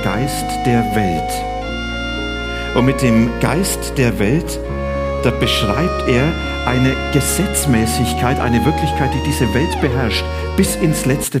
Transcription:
Already playing: G#1 G#2 A#3 C4 G#4 A#4 C5 F5
0.14 D#3 F#5
0.41 A#3
0.66 G#4
0.88 A#3 C5
1.17 A#4
1.27 C4
1.42 C5
1.64 A#1 A#2 C#4 F5
1.92 C#4
2.05 D#4
2.17 G#4
2.43 F4 C#5
2.68 G#4
2.79 C#5
2.94 C#5
3.17 F3 A#4
3.43 C#4
3.69 G#4
3.94 C#4 C#5
4.19 G#4
4.30 D#4
4.44 C#5
4.67 C#2 F4 C#5
4.94 C#4
5.04 G#4
5.18 G#4
5.42 F#4 C#5 D#5
5.69 G#4
5.94 C#5
6.17 G#2 F4 F5
6.44 C#4
6.68 G#4
6.91 F4 C#5
7.18 G#4
7.28 G#4
7.41 C#5
7.65 D#2 F#4 F#5
7.91 C#4
8.15 F#4
8.39 D#4 A#4 G#5
8.67 C#5
8.92 A#4
9.14 A#2 A#5
9.41 C#4
9.65 F#4
9.89 F#4 A#4
10.16 C#5
10.41 A#4
10.65 G#1 G#2 F4 C5
10.93 A#3
11.04 D#4
11.18 G#4

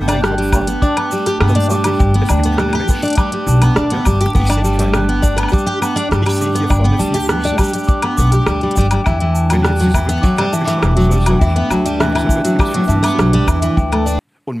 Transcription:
Already playing: G1 A3 D4 B4 G5
0.08 D4, closed hi-hat, low woodblock, shaker
0.22 G3 F#6, cross-stick, shaker
0.38 G3, closed hi-hat
0.52 kick, low woodblock, shaker
0.67 B3, closed hi-hat, shaker
0.82 D4 D6, kick, shaker
0.97 B3, closed hi-hat, low woodblock
1.11 G3 A5, shaker
1.26 G4, cross-stick, closed hi-hat, shaker
1.40 G2 B3, cross-stick, low woodblock
1.49 shaker
1.55 D4, closed hi-hat
1.70 G3 D6, shaker
1.84 G3, closed hi-hat, low woodblock, shaker
2.00 G1 G5, kick, shaker
2.14 B3, closed hi-hat
2.29 D2 D4 A5, low woodblock, shaker
2.43 B3, closed hi-hat, shaker
2.58 G3 F#6, cross-stick, shaker
2.73 G4, closed hi-hat, low woodblock
2.88 B3, kick, shaker
3.02 D4, closed hi-hat, shaker
3.05 closed hi-hat
3.08 closed hi-hat
3.10 closed hi-hat
3.13 closed hi-hat
3.15 G3 D6, kick, closed hi-hat, low woodblock, shaker
3.32 G3, closed hi-hat
3.47 B1 A5, shaker
3.62 B3, closed hi-hat, low woodblock, shaker
3.76 D2 D4, cross-stick, shaker
3.90 B3, closed hi-hat
4.05 G1 G3 D6, kick, low woodblock, shaker
4.21 G4, closed hi-hat, shaker
4.35 G1 B3 G5, kick, shaker
4.49 D4, closed hi-hat, low woodblock
4.64 G3 A5, shaker
4.79 G3, closed hi-hat, shaker
4.93 F#6, cross-stick, low woodblock, shaker
5.09 B3, closed hi-hat
5.22 D4, kick, shaker
5.37 B3, closed hi-hat, low woodblock, shaker
5.43 low woodblock
5.48 G3, low woodblock, shaker
5.53 D6, kick, shaker
5.58 shaker
5.67 G4, closed hi-hat
5.82 B3 A5, low woodblock, shaker
5.96 D4, cross-stick, closed hi-hat, shaker
6.11 G2 G3, cross-stick, shaker
6.25 G3, closed hi-hat, low woodblock
6.41 D6, shaker
6.55 B3, closed hi-hat, shaker
6.70 G1 D4 G5, kick, low woodblock, shaker
6.84 B3, closed hi-hat
6.99 D2 G3 A5, shaker
7.14 G4, closed hi-hat, shaker
7.29 B3 F#6, cross-stick, shaker
7.44 D4, closed hi-hat
7.58 G3, kick, low woodblock, shaker
7.63 shaker
7.68 shaker
7.73 G3, closed hi-hat, shaker
7.78 shaker
7.84 D6, shaker
7.88 kick, shaker
8.02 B3, closed hi-hat, low woodblock
8.17 B1 B3 D6, kick, shaker
8.31 G4 G5, cross-stick, closed hi-hat, shaker
8.46 D2 G3, cross-stick, low woodblock, shaker
8.60 G3 G5, closed hi-hat
8.71 closed hi-hat
8.76 G1 G3 G5, kick, shaker
8.81 closed hi-hat
8.91 G3, closed hi-hat, low woodblock, shaker
9.04 E2 E3 A3 G5, kick, low woodblock, shaker
9.20 E3, closed hi-hat
9.34 A5, shaker
9.50 F#3, closed hi-hat, low woodblock, shaker
9.63 G3 F#6, cross-stick, shaker
9.71 D4
9.80 F#3, closed hi-hat
9.94 E3, kick, low woodblock, shaker
10.09 B3, closed hi-hat, shaker
10.22 F#3 D6, kick, shaker
10.38 G3, closed hi-hat, low woodblock
10.52 E3 A5, shaker
10.66 E3 D6, cross-stick, closed hi-hat, shaker
10.83 E1 B4, cross-stick, low woodblock, shaker
10.96 F#3, closed hi-hat
11.11 G3, shaker
11.26 F#3, closed hi-hat, low woodblock, shaker
11.39 E2 E3 G5, kick, shaker
11.56 B3, closed hi-hat
11.70 D2 F#3 A5, low woodblock, shaker
11.85 G3, closed hi-hat, shaker
12.00 E3 F#6, cross-stick, shaker
12.15 E3, closed hi-hat, low woodblock
12.29 kick, shaker
12.44 F#3, closed hi-hat, shaker
12.59 G3 D6, kick, low woodblock, shaker
12.74 F#3, closed hi-hat
12.88 G2 E3 A5, shaker
13.03 B3 D6, closed hi-hat, low woodblock, shaker
13.18 B1 F#3, cross-stick, shaker
13.33 G3, closed hi-hat
13.48 E2 E3, kick, low woodblock, shaker
13.62 E3, closed hi-hat, shaker
13.77 D2 G5, kick, shaker
13.92 A3, closed hi-hat, low woodblock
14.06 D4 A5, shaker

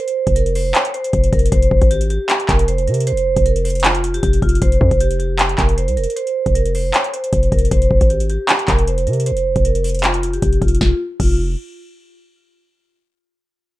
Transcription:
Already playing: C5
0.08 closed hi-hat
0.27 F1, kick, closed hi-hat
0.36 A#4, closed hi-hat
0.46 closed hi-hat
0.55 C5, open hi-hat
0.75 C#5, clap, closed hi-hat
0.85 closed hi-hat
0.94 C5, closed hi-hat
1.04 closed hi-hat
1.13 F1, kick, closed hi-hat
1.24 closed hi-hat
1.33 F1 A#4, kick, closed hi-hat
1.39 closed hi-hat
1.46 closed hi-hat
1.52 F1 C5, kick, closed hi-hat
1.62 closed hi-hat
1.71 F1, kick
1.82 G#1, kick, closed hi-hat
1.91 G4, closed hi-hat
2.01 closed hi-hat
2.10 G4, closed hi-hat
2.29 clap, closed hi-hat
2.40 closed hi-hat
2.49 F1 A#4, kick, clap, closed hi-hat
2.59 closed hi-hat
2.68 C5, closed hi-hat
2.78 closed hi-hat
2.87 C3 A#4, closed hi-hat
2.94 closed hi-hat
3.00 closed hi-hat
3.07 C5, closed hi-hat
3.12 F1
3.17 closed hi-hat
3.36 F1, kick, closed hi-hat
3.46 A#4, closed hi-hat
3.56 closed hi-hat
3.65 C5, closed hi-hat, open hi-hat
3.70 closed hi-hat
3.75 closed hi-hat
3.80 closed hi-hat
3.84 F4, clap, closed hi-hat
3.95 closed hi-hat
4.04 closed hi-hat
4.14 G4, closed hi-hat
4.23 F1 G4, kick, closed hi-hat
4.33 closed hi-hat
4.42 F1 F4, kick, closed hi-hat
4.49 closed hi-hat
4.55 closed hi-hat
4.62 F1 C5, kick, closed hi-hat
4.72 closed hi-hat
4.81 F2, kick
4.91 F1, kick, closed hi-hat
5.00 G4, closed hi-hat
5.11 closed hi-hat
5.19 G4, closed hi-hat
5.39 clap, closed hi-hat
5.49 closed hi-hat
5.58 F1 A#4, kick, clap, closed hi-hat
5.69 closed hi-hat
5.78 C5, closed hi-hat
5.88 C2, closed hi-hat
5.97 F1 A#4, closed hi-hat
6.04 closed hi-hat
6.10 closed hi-hat
6.16 C5, closed hi-hat
6.27 closed hi-hat
6.46 F1, kick, closed hi-hat
6.55 A#4, closed hi-hat
6.65 closed hi-hat
6.75 C5, open hi-hat
6.94 C#5, clap, closed hi-hat
7.04 closed hi-hat
7.13 C5, closed hi-hat
7.24 closed hi-hat
7.33 F1, kick, closed hi-hat
7.43 closed hi-hat
7.52 F1 A#4, kick, closed hi-hat
7.59 closed hi-hat
7.65 closed hi-hat
7.71 F1 C5, kick, closed hi-hat
7.82 closed hi-hat
7.91 F1, kick
8.01 G#1, kick, closed hi-hat
8.10 G4, closed hi-hat
8.20 closed hi-hat
8.30 G4, closed hi-hat
8.49 clap, closed hi-hat
8.59 closed hi-hat
8.68 F1 A#4, kick, clap, closed hi-hat
8.79 closed hi-hat
8.88 C5, closed hi-hat
8.98 closed hi-hat
9.07 C3 A#4, closed hi-hat
9.13 closed hi-hat
9.20 closed hi-hat
9.26 C5, closed hi-hat
9.31 F1
9.37 closed hi-hat
9.56 F1, kick, closed hi-hat
9.65 A#4, closed hi-hat
9.75 closed hi-hat
9.84 C5, closed hi-hat, open hi-hat
9.89 closed hi-hat
9.95 closed hi-hat
9.99 closed hi-hat
10.04 F4, clap, closed hi-hat
10.14 closed hi-hat
10.23 closed hi-hat
10.33 G4, closed hi-hat
10.42 F1 G4, kick, closed hi-hat
10.53 closed hi-hat
10.62 F1 F4, kick, closed hi-hat
10.68 closed hi-hat
10.75 closed hi-hat
10.81 F1 F4, kick, snare
11.20 F1 F4, kick, crash

